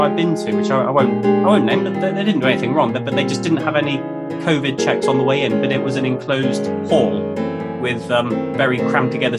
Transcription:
0.00 0.48 G#3 medium
0.00 0.48 D#4 medium
0.00 0.48 G4 medium
0.04 0.97 F3 medium
0.52 0.84 G#3 medium
0.52 0.84 D#4 medium
0.52 0.84 G4 medium
0.99 1.91 A#2 medium
0.99 1.19 G#3 medium
0.99 1.19 D4 medium
0.99 1.19 G4 medium
1.23 1.66 G#3 medium
1.23 1.67 D4 medium
1.23 1.67 G4 medium
1.70 2.37 G3 medium
1.70 2.37 C4 medium
1.70 2.38 F4 medium
1.94 2.86 D#3 medium
2.42 2.89 G3 medium
2.42 2.88 C4 medium
2.42 2.89 F4 medium
2.89 3.80 A#2 medium
3.11 3.55 G3 medium
3.11 3.55 C4 medium
3.11 3.56 F4 medium
3.59 4.26 E3 medium
3.59 4.26 B3 medium
3.59 4.26 D#4 medium
3.83 4.75 C#3 medium
4.30 4.75 E3 medium
4.30 4.75 B3 medium
4.30 4.76 D#4 medium
4.78 5.49 F#3 medium
4.78 4.97 A#3 medium
4.78 4.97 E4 soft
4.78 4.98 G#4 medium
5.02 5.45 A#3 medium
5.02 5.45 E4 medium
5.02 5.45 G#4 medium
5.50 6.16 D#3 medium
5.50 6.16 G#3 medium
5.50 6.16 C#4 medium
5.72 6.64 B2 medium
6.42 6.85 D#3 medium
6.42 6.86 G#3 medium
6.42 6.86 C#4 medium
6.65 7.57 F#2 medium
6.89 7.32 D#3 medium
6.89 7.33 G#3 medium
6.89 7.33 C#4 medium
7.36 8.27 E3 medium
7.36 8.27 A3 medium
7.36 8.27 C4 medium
7.60 8.52 F#2 medium
8.30 8.74 D#3 medium
8.30 8.74 A3 medium
8.30 8.74 C4 medium
8.54 9.38 B2 medium
8.78 9.38 D#3 medium
8.78 9.38 A3 medium
8.78 9.38 C4 medium

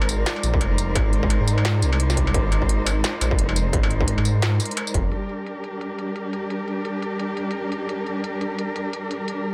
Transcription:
0.00 0.25 G#1 loud
0.00 5.08 G#3 medium
0.00 5.08 D#4 medium
0.00 5.08 A#4 medium
0.00 5.08 C5 medium
0.00 5.13 D5 medium
0.00 struck metal medium
0.09 closed hi-hat medium
0.09 tambourine medium
0.26 snare loud
0.26 closed hi-hat medium
0.26 tambourine medium
0.36 struck metal soft
0.43 0.60 A#1 medium
0.43 closed hi-hat medium
0.43 tambourine medium
0.54 kick loud
0.61 0.95 F1 medium
0.61 closed hi-hat medium
0.61 struck metal soft
0.78 closed hi-hat medium
0.78 tambourine medium
0.95 1.39 G#1 loud
0.95 kick loud
0.95 closed hi-hat medium
0.95 struck metal medium
1.13 closed hi-hat soft
1.23 kick loud
1.30 closed hi-hat medium
1.30 struck metal medium
1.40 1.84 G#2 loud
1.48 closed hi-hat medium
1.48 tambourine medium
1.58 struck metal medium
1.65 snare loud
1.65 closed hi-hat medium
1.82 2.33 C2 loud
1.82 closed hi-hat medium
1.82 tambourine medium
1.93 struck metal medium
2.00 closed hi-hat medium
2.10 snare soft
2.10 tambourine medium
2.17 kick medium
2.17 closed hi-hat medium
2.27 struck metal medium
2.34 3.03 G#1 loud
2.34 kick loud
2.34 closed hi-hat medium
2.52 closed hi-hat soft
2.52 struck metal medium
2.62 kick medium
2.69 closed hi-hat medium
2.87 closed hi-hat medium
2.87 tambourine medium
2.87 struck metal medium
3.04 snare loud
3.04 closed hi-hat medium
3.04 tambourine medium
3.21 3.37 A#1 medium
3.21 closed hi-hat medium
3.21 tambourine medium
3.21 struck metal medium
3.31 kick loud
3.39 3.72 F1 loud
3.39 closed hi-hat medium
3.49 struck metal medium
3.56 closed hi-hat medium
3.56 tambourine medium
3.73 4.17 G#1 loud
3.73 kick loud
3.73 closed hi-hat medium
3.83 struck metal medium
3.90 closed hi-hat soft
4.01 kick loud
4.08 closed hi-hat medium
4.18 4.59 G#2 loud
4.18 struck metal medium
4.25 closed hi-hat medium
4.25 tambourine medium
4.42 snare loud
4.42 closed hi-hat medium
4.42 struck metal medium
4.60 closed hi-hat medium
4.60 tambourine medium
4.65 closed hi-hat medium
4.71 closed hi-hat soft
4.77 closed hi-hat medium
4.77 struck metal medium
4.87 tambourine medium
4.94 5.11 F1 medium
4.94 kick medium
4.94 closed hi-hat medium
5.12 9.53 G3 medium
5.12 9.53 D4 medium
5.12 9.53 G4 medium
5.12 9.53 A#4 medium
5.12 closed hi-hat medium
5.29 closed hi-hat soft
5.46 closed hi-hat medium
5.64 closed hi-hat medium
5.81 closed hi-hat medium
5.99 closed hi-hat medium
6.16 closed hi-hat medium
6.33 closed hi-hat medium
6.50 closed hi-hat medium
6.68 closed hi-hat soft
6.85 closed hi-hat medium
7.02 closed hi-hat medium
7.19 closed hi-hat medium
7.37 closed hi-hat medium
7.51 closed hi-hat medium
7.72 closed hi-hat medium
7.89 closed hi-hat medium
8.06 closed hi-hat soft
8.24 closed hi-hat medium
8.41 closed hi-hat medium
8.59 closed hi-hat medium
8.76 closed hi-hat medium
8.93 closed hi-hat medium
9.11 closed hi-hat medium
9.28 closed hi-hat medium

